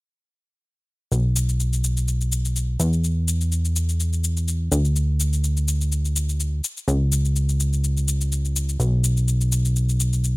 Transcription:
1.12 2.77 B1 medium
1.12 shaker soft
1.36 shaker medium
1.49 shaker soft
1.60 shaker soft
1.73 shaker soft
1.84 shaker medium
1.97 shaker soft
2.08 shaker soft
2.21 shaker soft
2.32 shaker medium
2.45 shaker soft
2.56 shaker soft
2.80 4.70 E2 medium
2.80 shaker medium
2.93 shaker soft
3.04 shaker soft
3.28 shaker medium
3.41 shaker soft
3.52 shaker soft
3.65 shaker soft
3.76 shaker medium
3.89 shaker soft
4.00 shaker soft
4.13 shaker soft
4.24 shaker medium
4.37 shaker soft
4.48 shaker soft
4.72 6.62 D2 medium
4.72 shaker medium
4.85 shaker soft
4.96 shaker soft
5.20 shaker medium
5.33 shaker soft
5.44 shaker soft
5.57 shaker soft
5.68 shaker medium
5.81 shaker soft
5.92 shaker soft
6.05 shaker soft
6.16 shaker medium
6.29 shaker soft
6.40 shaker soft
6.64 shaker medium
6.77 shaker soft
6.88 8.78 C#2 medium
6.88 shaker soft
7.12 shaker medium
7.25 shaker soft
7.36 shaker soft
7.49 shaker soft
7.60 shaker medium
7.73 shaker soft
7.84 shaker soft
7.97 shaker soft
8.08 shaker medium
8.21 shaker soft
8.32 shaker soft
8.45 shaker soft
8.56 shaker medium
8.69 shaker soft
8.80 10.36 B1 medium
8.80 shaker soft
9.04 shaker medium
9.17 shaker soft
9.28 shaker soft
9.41 shaker soft
9.52 shaker medium
9.65 shaker soft
9.76 shaker soft
9.89 shaker soft
10.00 shaker medium
10.13 shaker soft
10.24 shaker soft

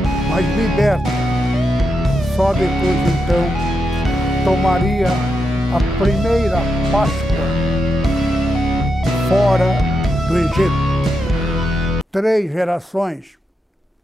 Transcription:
0.04 0.75 C#1 medium
0.04 0.77 C#2 medium
0.04 0.78 C#3 loud
0.04 1.05 G#5 loud
0.04 kick loud
0.04 open hi-hat medium
0.79 1.02 C#1 medium
0.79 1.04 C#2 medium
1.04 1.75 B1 medium
1.04 1.78 B2 medium
1.04 1.79 B3 loud
1.04 1.56 F#5 loud
1.04 snare loud
1.04 open hi-hat medium
1.54 2.22 E5 loud
1.80 2.03 E1 medium
1.80 2.03 E2 medium
1.80 2.03 E3 loud
1.80 kick loud
2.05 2.51 C#1 medium
2.05 2.45 C#2 medium
2.05 kick loud
2.05 open hi-hat medium
2.22 2.50 D5 loud
2.53 3.00 C#1 medium
2.53 3.03 C#2 medium
2.53 3.04 C#3 medium
2.53 3.55 F#5 medium
2.82 snare soft
3.03 3.27 C#1 medium
3.03 3.30 C#2 medium
3.03 open hi-hat medium
3.08 snare loud
3.30 4.01 E1 medium
3.30 4.04 E2 medium
3.30 4.04 E3 medium
3.30 kick loud
3.55 4.01 G#5 medium
3.55 snare soft
4.05 4.76 C#1 medium
4.05 4.78 C#2 loud
4.05 4.79 C#3 loud
4.05 6.01 F#5 loud
4.05 kick loud
4.05 open hi-hat medium
4.79 5.03 C#1 medium
4.79 5.05 C#2 medium
5.03 5.75 B1 medium
5.03 5.78 B2 medium
5.03 5.79 B3 medium
5.03 open hi-hat soft
5.08 snare loud
5.80 6.03 E1 loud
5.80 6.04 E2 medium
5.80 6.04 E3 medium
5.80 kick loud
6.03 6.51 C#1 medium
6.03 6.46 C#2 medium
6.03 7.05 E5 loud
6.03 kick loud
6.03 open hi-hat medium
6.54 7.01 C#1 medium
6.54 7.03 C#2 loud
6.54 7.04 C#3 medium
6.83 snare soft
7.04 7.27 C#1 medium
7.04 7.30 C#2 medium
7.04 8.04 C#5 medium
7.04 snare loud
7.04 open hi-hat medium
7.30 8.01 E1 loud
7.30 8.04 E2 medium
7.30 8.04 E3 medium
7.30 kick loud
8.04 8.76 C#1 medium
8.04 8.79 C#2 medium
8.04 8.79 C#3 loud
8.04 8.51 E5 loud
8.04 kick loud
8.04 open hi-hat medium
8.55 9.07 F#5 medium
8.79 9.03 C#1 medium
8.79 9.05 C#2 medium
9.03 9.75 B1 medium
9.03 9.79 B2 medium
9.03 9.79 B3 loud
9.03 9.56 E5 medium
9.03 snare loud
9.03 open hi-hat medium
9.55 10.07 F#5 loud
9.80 10.03 E1 loud
9.80 10.04 E2 medium
9.80 10.04 E3 medium
9.80 kick loud
10.04 10.51 C#1 medium
10.04 10.46 C#2 medium
10.04 10.52 E5 loud
10.04 kick loud
10.04 open hi-hat medium
10.53 11.02 C#1 medium
10.53 11.04 C#2 loud
10.53 11.04 C#3 medium
10.53 11.26 C#5 medium
11.04 11.29 C#1 medium
11.04 11.30 C#2 medium
11.04 snare loud
11.04 open hi-hat medium
11.26 12.01 E1 medium
11.26 11.54 B4 medium
11.26 kick loud
11.31 12.01 E2 medium
11.31 12.01 E3 loud
11.54 12.01 B4 medium

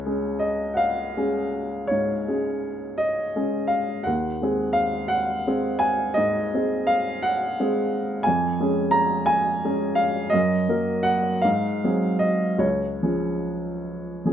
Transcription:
0.00 4.09 C#2 soft
0.00 0.41 C#5 soft
0.06 1.13 G#3 soft
0.06 1.13 C#4 soft
0.06 1.13 G#4 soft
0.39 0.71 D#5 medium
0.74 1.90 F5 medium
0.74 0.80 F#5 soft
1.17 1.87 G#3 soft
1.17 1.87 C#4 soft
1.17 1.88 G#4 soft
1.87 2.27 G#2 soft
1.87 2.99 C#5 medium
2.28 3.33 G#3 soft
2.28 3.33 C#4 soft
2.28 3.33 G#4 soft
2.98 3.70 D#5 medium
3.36 4.02 G#3 soft
3.36 4.03 C#4 soft
3.36 4.03 G#4 soft
3.67 4.05 F5 medium
4.04 4.41 D#2 soft
4.04 4.75 F#5 medium
4.42 5.43 G#3 soft
4.42 5.44 C4 soft
4.42 5.44 G#4 soft
4.73 5.10 F5 medium
5.08 5.80 F#5 medium
5.47 6.14 G#3 soft
5.47 6.14 C4 soft
5.47 6.15 G#4 soft
5.79 6.16 G#5 medium
6.14 6.53 G#2 soft
6.14 6.89 D#5 medium
6.54 7.56 G#3 soft
6.54 7.56 C4 soft
6.54 7.56 G#4 soft
6.87 7.24 F5 medium
7.23 7.91 F#5 medium
7.60 8.22 G#3 soft
7.60 8.22 C4 soft
7.60 8.23 G#4 soft
8.23 8.60 F2 soft
8.23 8.93 G#5 medium
8.60 9.60 G#3 soft
8.60 9.60 C#4 soft
8.60 9.60 G#4 soft
8.91 9.27 A#5 medium
9.26 9.97 G#5 medium
9.65 10.30 G#3 soft
9.65 10.30 C#4 soft
9.65 10.30 G#4 soft
9.95 10.32 F5 medium
10.30 10.68 F#2 soft
10.30 11.05 D#5 medium
10.69 11.41 F#3 soft
10.69 11.42 A#3 soft
10.69 11.42 A#4 soft
11.03 11.44 F#5 medium
11.42 11.83 G#2 soft
11.42 12.21 F5 medium
11.84 12.58 F#3 soft
11.84 12.58 C4 soft
11.84 12.59 G#4 soft
12.19 12.61 D#5 medium
12.58 13.00 C#2 soft
12.58 14.33 C#5 medium
13.03 14.21 F3 soft
13.03 14.21 C#4 soft
13.03 14.22 G#4 soft
14.25 14.33 F3 soft
14.25 14.33 C#4 soft
14.25 14.33 G#4 soft

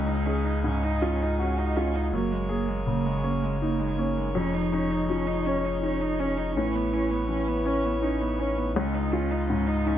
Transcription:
0.00 2.09 C#2 medium
0.00 2.14 C#2 medium
0.00 2.08 D#4 medium
0.00 4.31 G#4 medium
0.00 2.08 F5 medium
0.07 0.27 D#4 soft
0.26 0.46 C#4 medium
0.26 0.87 G#4 soft
0.44 0.64 D#4 soft
0.64 1.24 G#2 soft
0.64 0.85 C#4 medium
0.84 1.04 D#4 medium
1.02 1.24 C#4 medium
1.02 1.61 F4 medium
1.22 1.40 D#4 medium
1.39 1.60 C#4 soft
1.39 1.76 F#4 soft
1.58 1.78 D#4 soft
1.77 1.97 C#4 medium
1.77 2.13 F4 soft
1.95 2.13 D#4 soft
2.12 4.37 F#1 medium
2.12 4.31 F#2 medium
2.12 4.35 A#3 medium
2.12 2.33 A#3 soft
2.12 6.54 C#5 medium
2.31 2.51 G#3 soft
2.49 2.69 A#3 medium
2.49 3.08 G#4 soft
2.68 2.86 G#3 medium
2.86 3.46 C#3 soft
2.86 3.07 A#3 medium
3.06 3.25 G#3 soft
3.23 3.45 A#3 medium
3.23 3.83 C#4 medium
3.43 3.61 G#3 soft
3.62 3.81 A#3 medium
3.62 3.98 D#4 soft
3.79 3.99 G#3 soft
3.97 4.19 A#3 medium
3.97 4.35 C#4 soft
4.18 4.34 G#3 soft
4.35 6.57 F1 medium
4.35 6.52 F2 medium
4.35 6.56 G#3 medium
4.35 4.55 C#4 medium
4.35 6.56 D#4 medium
4.54 4.75 D#4 medium
4.72 4.92 C#4 soft
4.72 5.31 D#4 soft
4.91 5.09 D#4 soft
5.09 5.68 F3 soft
5.09 5.29 C#4 soft
5.27 5.48 D#4 medium
5.46 5.66 C#4 medium
5.46 6.05 C#4 medium
5.65 5.82 D#4 soft
5.83 6.03 C#4 soft
5.83 6.19 D#4 soft
6.01 6.21 D#4 medium
6.20 6.56 C#4 soft
6.20 6.39 C#4 medium
6.37 6.55 D#4 medium
6.56 8.76 A1 medium
6.56 8.73 A2 medium
6.56 8.76 E3 medium
6.56 8.76 B3 medium
6.56 6.76 C#4 medium
6.56 8.72 C#5 medium
6.75 6.95 B3 medium
6.93 7.13 C#4 medium
6.93 7.51 E4 soft
7.11 7.29 B3 medium
7.29 7.87 E3 soft
7.29 7.50 C#4 medium
7.49 7.68 B3 medium
7.65 8.24 C#4 soft
7.65 7.86 C#4 medium
7.85 8.02 B3 medium
8.02 8.23 C#4 soft
8.02 8.39 D#4 soft
8.22 8.41 B3 medium
8.39 8.60 C#4 medium
8.39 8.76 C#4 soft
8.58 8.76 B3 medium
8.74 9.97 C#2 medium
8.74 9.97 G#3 medium
8.74 8.96 C#4 medium
8.74 9.97 F4 medium
8.74 9.97 D#5 medium
8.94 9.14 D#4 soft
9.12 9.32 C#4 medium
9.12 9.71 F4 soft
9.31 9.49 D#4 soft
9.50 9.97 G#2 soft
9.50 9.69 C#4 medium
9.67 9.88 D#4 medium
9.86 9.97 C#4 medium
9.86 9.97 D#4 medium

